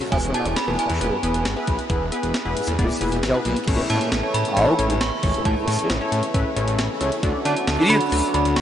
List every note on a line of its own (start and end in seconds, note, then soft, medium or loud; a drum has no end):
0.01 closed hi-hat soft
0.12 0.22 E1 loud
0.12 0.27 B3 medium
0.12 0.27 E4 medium
0.12 0.27 G#4 medium
0.12 0.27 B4 medium
0.12 0.35 G#5 medium
0.12 kick loud
0.12 closed hi-hat medium
0.23 0.33 E1 medium
0.34 0.57 B3 medium
0.34 0.57 E4 medium
0.34 0.57 G#4 medium
0.34 0.57 D5 medium
0.34 0.55 A5 medium
0.34 closed hi-hat medium
0.45 0.55 E1 medium
0.45 closed hi-hat medium
0.56 0.79 B5 loud
0.56 snare loud
0.56 closed hi-hat medium
0.68 0.77 E1 medium
0.68 0.90 B3 medium
0.68 0.90 E4 medium
0.68 0.90 G#4 medium
0.68 0.90 B4 medium
0.79 3.19 G#5 medium
0.79 closed hi-hat medium
0.90 1.00 E2 loud
0.90 closed hi-hat soft
1.01 1.11 E1 loud
1.01 1.16 B3 medium
1.01 1.16 E4 medium
1.01 1.16 G#4 medium
1.01 1.16 B4 medium
1.01 closed hi-hat medium
1.23 1.33 E1 medium
1.23 1.46 B3 medium
1.23 1.46 E4 medium
1.23 1.46 G#4 medium
1.23 1.46 B4 medium
1.23 closed hi-hat medium
1.34 1.44 E1 loud
1.34 closed hi-hat medium
1.45 1.55 G#1 medium
1.45 snare loud
1.45 closed hi-hat medium
1.56 1.79 B3 medium
1.56 1.79 E4 medium
1.56 1.79 G#4 medium
1.56 1.79 B4 medium
1.67 1.78 B1 medium
1.67 kick medium
1.67 closed hi-hat medium
1.79 closed hi-hat soft
1.90 2.00 E1 loud
1.90 2.05 B3 medium
1.90 2.05 E4 medium
1.90 2.05 G#4 medium
1.90 2.05 B4 loud
1.90 kick loud
1.90 closed hi-hat medium
2.01 2.11 E1 medium
2.12 2.35 B3 medium
2.12 2.35 E4 medium
2.12 2.35 G#4 medium
2.12 2.35 B4 loud
2.12 closed hi-hat medium
2.23 2.33 E1 medium
2.23 closed hi-hat medium
2.34 snare loud
2.34 closed hi-hat medium
2.45 2.55 E1 loud
2.45 2.68 B3 medium
2.45 2.68 E4 medium
2.45 2.68 G#4 medium
2.45 2.68 B4 loud
2.57 closed hi-hat medium
2.67 2.77 E2 loud
2.67 closed hi-hat soft
2.79 2.89 E1 loud
2.79 2.94 B3 medium
2.79 2.94 E4 medium
2.79 2.94 G#4 medium
2.79 2.94 D5 loud
2.79 kick medium
2.79 closed hi-hat medium
3.01 3.11 E1 loud
3.01 3.24 B3 medium
3.01 3.24 E4 medium
3.01 3.24 G#4 medium
3.01 3.24 B4 medium
3.01 closed hi-hat medium
3.12 3.22 E1 loud
3.12 closed hi-hat medium
3.23 3.33 G#1 medium
3.23 snare loud
3.23 closed hi-hat medium
3.34 3.57 B3 medium
3.34 3.57 E4 medium
3.34 3.57 G#4 medium
3.34 3.57 B4 loud
3.45 3.55 B1 medium
3.45 closed hi-hat medium
3.56 closed hi-hat soft
3.68 3.77 A1 loud
3.68 7.20 C#3 medium
3.68 7.20 E3 medium
3.68 8.60 A3 medium
3.68 3.83 C#4 medium
3.68 3.83 E4 medium
3.68 7.20 E4 medium
3.68 3.83 A4 medium
3.68 3.83 C#5 loud
3.68 kick loud
3.68 closed hi-hat medium
3.68 crash medium
3.90 4.00 A2 loud
3.90 4.12 C#4 medium
3.90 4.12 E4 medium
3.90 4.12 A4 medium
3.90 4.12 C#5 medium
3.90 4.31 A5 medium
3.90 closed hi-hat medium
4.01 closed hi-hat medium
4.12 4.22 A1 loud
4.12 snare loud
4.12 closed hi-hat medium
4.23 4.46 C#4 medium
4.23 4.46 E4 medium
4.23 4.46 A4 medium
4.23 4.46 C#5 medium
4.34 4.44 A2 loud
4.34 5.03 B5 medium
4.34 closed hi-hat medium
4.45 closed hi-hat medium
4.56 4.66 A1 loud
4.56 4.72 C#4 medium
4.56 4.72 E4 medium
4.56 4.72 A4 medium
4.56 4.72 C#5 medium
4.56 closed hi-hat medium
4.79 4.89 A1 medium
4.79 5.09 C#4 medium
4.79 5.09 E4 medium
4.79 5.09 A4 medium
4.79 5.09 C#5 medium
4.79 closed hi-hat medium
4.90 5.00 A1 loud
4.90 closed hi-hat medium
5.01 5.11 A1 loud
5.01 5.47 C#6 loud
5.01 snare loud
5.01 closed hi-hat medium
5.23 5.33 G#1 medium
5.23 5.38 C#4 medium
5.23 5.38 E4 medium
5.23 5.38 A4 medium
5.23 5.38 C#5 medium
5.23 kick loud
5.23 closed hi-hat medium
5.34 closed hi-hat soft
5.45 5.55 A1 loud
5.45 5.60 C#4 medium
5.45 5.60 E4 medium
5.45 5.60 A4 medium
5.45 5.60 C#5 medium
5.45 6.30 A5 medium
5.45 kick loud
5.45 closed hi-hat medium
5.68 5.77 A2 medium
5.68 5.90 C#4 medium
5.68 5.90 E4 medium
5.68 5.90 A4 medium
5.68 5.90 C#5 medium
5.68 closed hi-hat medium
5.79 closed hi-hat medium
5.90 6.00 A1 loud
5.90 snare loud
5.90 closed hi-hat medium
6.01 6.24 C#4 medium
6.01 6.24 E4 medium
6.01 6.24 A4 medium
6.01 6.24 C#5 loud
6.12 6.22 A2 loud
6.12 closed hi-hat medium
6.23 closed hi-hat medium
6.34 6.44 A1 loud
6.34 6.49 C#4 medium
6.34 6.49 E4 medium
6.34 6.49 A4 medium
6.34 6.49 B4 loud
6.34 kick loud
6.34 closed hi-hat medium
6.56 6.66 A1 loud
6.56 6.87 C#4 medium
6.56 6.87 E4 medium
6.56 6.87 A4 medium
6.56 6.87 C#5 loud
6.56 closed hi-hat medium
6.68 6.77 A1 loud
6.68 closed hi-hat medium
6.79 6.89 A1 loud
6.79 snare loud
6.79 closed hi-hat medium
7.01 7.11 C#2 medium
7.01 7.16 C#4 medium
7.01 7.16 E4 medium
7.01 7.16 A4 medium
7.01 7.16 C#5 loud
7.01 closed hi-hat medium
7.12 closed hi-hat soft
7.23 7.33 D2 loud
7.23 8.60 D3 medium
7.23 8.60 F#3 medium
7.23 7.38 D4 medium
7.23 8.60 F#4 medium
7.23 7.38 F#4 medium
7.23 7.38 A4 medium
7.23 7.38 D5 loud
7.23 kick loud
7.23 closed hi-hat medium
7.45 7.55 D3 medium
7.45 7.68 D4 medium
7.45 7.68 F#4 medium
7.45 7.68 A4 medium
7.45 7.68 D5 medium
7.45 7.91 A5 medium
7.45 closed hi-hat medium
7.57 closed hi-hat medium
7.67 7.77 D2 loud
7.67 snare loud
7.67 closed hi-hat medium
7.79 8.01 D4 medium
7.79 8.01 F#4 medium
7.79 8.01 A4 medium
7.79 8.01 D5 medium
7.90 8.00 D3 loud
7.90 8.31 B5 loud
7.90 closed hi-hat medium
8.01 closed hi-hat medium
8.12 8.22 D2 loud
8.12 8.27 D4 medium
8.12 8.27 F#4 medium
8.12 8.27 A4 medium
8.12 8.27 B4 medium
8.12 closed hi-hat medium
8.34 8.44 D2 loud
8.34 8.60 D4 medium
8.34 8.60 F#4 medium
8.34 8.60 A4 medium
8.34 8.60 D5 medium
8.34 8.57 B5 medium
8.34 closed hi-hat medium
8.45 8.55 D2 loud
8.45 closed hi-hat medium
8.56 8.60 D2 loud
8.56 8.60 C#6 loud
8.56 snare loud
8.56 closed hi-hat medium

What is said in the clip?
irracional que aquele cachorro? Você precisa de alguém que derrame algo sobre você. Queridos,